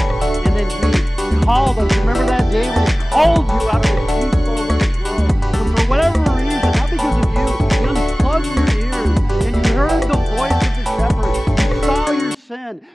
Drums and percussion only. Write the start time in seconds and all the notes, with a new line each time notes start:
0.10 cross-stick
0.21 open hi-hat, shaker
0.34 closed hi-hat, shaker
0.46 kick, closed hi-hat, shaker
0.58 closed hi-hat
0.70 open hi-hat, shaker
0.83 cross-stick, closed hi-hat, shaker
0.94 kick, clap, closed hi-hat, shaker
1.07 closed hi-hat
1.18 open hi-hat, shaker
1.31 shaker
1.42 kick, closed hi-hat, shaker
1.55 closed hi-hat
1.66 kick, open hi-hat, shaker
1.80 shaker
1.91 kick, clap, closed hi-hat, shaker
2.15 open hi-hat, shaker
2.28 cross-stick, closed hi-hat, shaker
2.39 kick, closed hi-hat, shaker
2.52 closed hi-hat
2.63 open hi-hat, shaker
2.76 cross-stick, closed hi-hat, shaker
2.87 kick, clap, closed hi-hat, shaker
3.00 closed hi-hat
3.12 open hi-hat, shaker
3.25 shaker
3.36 kick, closed hi-hat, shaker
3.49 closed hi-hat
3.60 open hi-hat, shaker
3.73 kick, shaker
3.84 kick, clap, closed hi-hat, shaker
3.97 cross-stick
4.08 open hi-hat, shaker
4.21 closed hi-hat, shaker
4.33 kick, closed hi-hat, shaker
4.45 closed hi-hat
4.57 open hi-hat, shaker
4.70 cross-stick, closed hi-hat, shaker
4.81 kick, clap, closed hi-hat, shaker
4.94 closed hi-hat
5.05 open hi-hat, shaker
5.18 closed hi-hat, shaker
5.29 kick, closed hi-hat, shaker
5.42 closed hi-hat
5.53 kick, open hi-hat, shaker
5.67 shaker
5.78 kick, clap, closed hi-hat, shaker
6.02 open hi-hat, shaker
6.15 cross-stick, closed hi-hat, shaker
6.26 kick, closed hi-hat, shaker
6.39 closed hi-hat
6.50 open hi-hat, shaker
6.63 cross-stick, closed hi-hat, shaker
6.75 kick, clap, closed hi-hat, shaker
6.87 closed hi-hat
6.99 open hi-hat, shaker
7.12 shaker
7.23 kick, closed hi-hat, shaker
7.36 closed hi-hat
7.47 open hi-hat, shaker
7.60 kick, shaker
7.71 kick, clap, closed hi-hat, shaker
7.84 cross-stick
7.96 open hi-hat, shaker
8.08 closed hi-hat, shaker
8.20 kick, closed hi-hat, shaker
8.33 closed hi-hat
8.44 open hi-hat, shaker
8.57 cross-stick, closed hi-hat, shaker
8.68 kick, clap, closed hi-hat, shaker
8.81 closed hi-hat
8.92 open hi-hat, shaker
9.06 shaker
9.16 kick, closed hi-hat, shaker
9.29 closed hi-hat
9.41 kick, open hi-hat, shaker
9.54 shaker
9.65 kick, clap, closed hi-hat, shaker
9.89 open hi-hat, shaker
10.02 cross-stick, closed hi-hat, shaker
10.13 kick, closed hi-hat, shaker
10.26 closed hi-hat
10.37 open hi-hat, shaker
10.50 cross-stick, closed hi-hat, shaker
10.62 kick, clap, closed hi-hat, shaker
10.75 closed hi-hat
10.86 open hi-hat, shaker
10.99 shaker
11.10 kick, closed hi-hat, shaker
11.23 closed hi-hat
11.34 open hi-hat, shaker
11.47 kick, shaker
11.58 kick, clap, closed hi-hat, shaker
11.71 cross-stick
11.83 open hi-hat, shaker
11.96 closed hi-hat, shaker
12.07 closed hi-hat, shaker
12.20 closed hi-hat
12.31 open hi-hat, shaker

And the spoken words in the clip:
And then he called us. You remember that day when he called you out of the sheepfold of this world? When, for whatever reason, not because of you, he unplugged your ears and you heard the voice of the shepherd. You saw your sin.